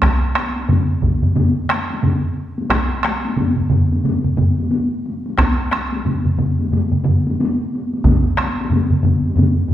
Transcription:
0.02 taiko rim, taiko, taiko high
0.35 taiko rim, taiko high
0.56 taiko high
0.69 taiko low-mid, taiko mid, taiko high
1.02 taiko, taiko low-mid, taiko mid, taiko high
1.22 taiko low-mid, taiko mid, taiko high
1.36 taiko low-mid, taiko mid, taiko high
1.70 taiko rim, taiko high
1.90 taiko high
2.03 taiko low-mid, taiko mid, taiko high
2.58 taiko high
2.70 taiko rim, taiko, taiko high
3.03 taiko rim, taiko high
3.05 taiko rim
3.25 taiko high
3.36 taiko low-mid, taiko mid, taiko high
3.56 taiko low-mid, taiko mid
3.70 taiko low-mid, taiko mid, taiko high
3.92 taiko high
4.04 taiko low-mid, taiko mid, taiko high
4.24 taiko low-mid, taiko mid
4.38 taiko low-mid, taiko mid, taiko high
4.58 taiko high
4.71 taiko high
5.06 taiko high
5.26 taiko high
5.38 taiko rim, taiko, taiko high
5.71 taiko rim, taiko high
5.92 taiko high
6.05 taiko low-mid, taiko mid, taiko high
6.24 taiko low-mid, taiko mid
6.38 taiko low-mid, taiko mid, taiko high
6.59 taiko high
6.71 taiko low-mid, taiko mid, taiko high
6.92 taiko low-mid, taiko mid
7.04 taiko low-mid, taiko mid, taiko high
7.27 taiko high
7.40 taiko high
7.74 taiko high
7.94 taiko high
8.04 taiko, taiko low-mid, taiko mid, taiko high
8.37 taiko rim, taiko high
8.60 taiko high
8.70 taiko low-mid, taiko mid, taiko high
8.90 taiko low-mid, taiko mid
9.03 taiko low-mid, taiko mid, taiko high
9.26 taiko high
9.36 taiko low-mid, taiko mid, taiko high
9.69 taiko low-mid

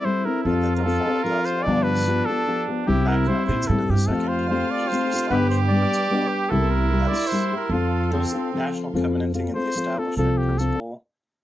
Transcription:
Already playing: E4
0.05 G3 C4 E4 A4 C5
0.25 C4 E4 A4 A#4
0.44 F2 F3 C4 F4 A4
0.76 A#4
0.83 F3 C4 F4 A4
1.07 C4 F4 A4
1.23 F3 C4 F4 A4 A#4
1.46 C5
1.62 D4 D5
1.67 G2 D3 F3 B3 F4 G4
1.83 B4
2.07 F3 B3 F4 G4
2.26 F4 G4 A4
2.30 F3 B3
2.47 F3 B3 F4 G4
2.68 F3 B3 F4 G4
2.86 C2 C3 G3 C4 E4 G4
3.08 A#4
3.28 G3 C4 E4 G4 C5
3.46 A#2 G4 C5
3.50 C4 E4
3.67 A2 G3 C4 E4 A4
3.71 G4
3.89 G2 C4 E4 G4
4.07 F2 F3 A3 C4 A4
4.11 F4 G4 A4 G5 F6
4.28 C5
4.50 A3 C4 F4 G4 C5
4.71 D5
4.88 A3 C5
4.92 C4 F4 G4
5.13 C4 F4 G4
5.29 G2 D3 G3 B3 D4 G4 B4 D6
5.50 C5
5.68 G3 B3 D5
5.73 D4 G4
6.10 G3 B3 D4 G4
6.28 G4
6.49 C2 C3 G3 A#3 E4 G4 A4 A#4 E5 C6
6.70 A#4
6.92 G3 A#3 E4 G4
7.07 D5
7.11 A#3 E4 G4
7.27 C5
7.32 G3 A#3 E4 G4
7.53 A#3 E4 G4 A#4
7.69 F2 F3 C4 F4 A4 F5
8.12 F3 C4 F4 A4
8.34 C4 F4 A4
8.54 F3 C4 F4 A4
8.94 F2 F3 C4 F4 A4
9.34 F3 C4 F4 A4
9.55 C4 F4 A4 C5
9.75 F3 C4 F4 A4
9.98 C4 F4 A4
10.17 C2 F3 C4 F4 A4
10.37 G4
10.58 F3 C4 F4 A4

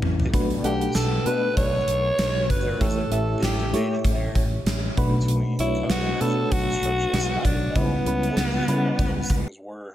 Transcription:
Already playing: G3 C#4 E4 B4
0.02 A1, mid tom
0.20 floor tom
0.33 B1 B2 A3 D4 F#4 B4, kick, closed hi-hat
0.50 closed hi-hat
0.64 B1 A3 D4 G4 A4 F#5, closed hi-hat
0.81 closed hi-hat
0.95 B1 A4, snare, closed hi-hat
1.25 B2 A3 D4 F#4 B4, closed hi-hat
1.57 B1 C#5, kick, closed hi-hat
1.88 B1, closed hi-hat
2.18 B1, snare, closed hi-hat
2.50 G1 B4, kick, closed hi-hat
2.80 A1 A2 A3 E4 G4 A4 C#5, kick, closed hi-hat
3.11 A1 A3 E4 G4 A4 E5, closed hi-hat
3.42 A1 G4, snare, closed hi-hat
3.73 A2 A3 E4 G4 C#5, closed hi-hat
4.05 A1, kick, closed hi-hat
4.35 A1, kick, closed hi-hat
4.66 A1, snare, closed hi-hat
4.97 B1 B2 A3 D4 F#4 B4, kick, closed hi-hat
5.28 closed hi-hat
5.59 B1 A3 D4 E4 F#4 C#5, closed hi-hat
5.89 B1 F#4, snare, closed hi-hat
6.21 B2 A3 D4 F#4 A4 B4, closed hi-hat
6.52 B1 F#4, kick, closed hi-hat
6.82 B1, closed hi-hat
7.13 B1, snare, closed hi-hat
7.45 B1 D4, kick, closed hi-hat
7.75 C#2 C#3 G3 B3 C#4 E4 B4, kick, closed hi-hat
8.05 C#2 G3 C#4 E4 B4, closed hi-hat
8.23 closed hi-hat
8.36 C#2, snare, closed hi-hat
8.68 C#3 G3 C#4 E4 B4, closed hi-hat
8.99 C#2, kick, closed hi-hat
9.30 C#2, kick, closed hi-hat

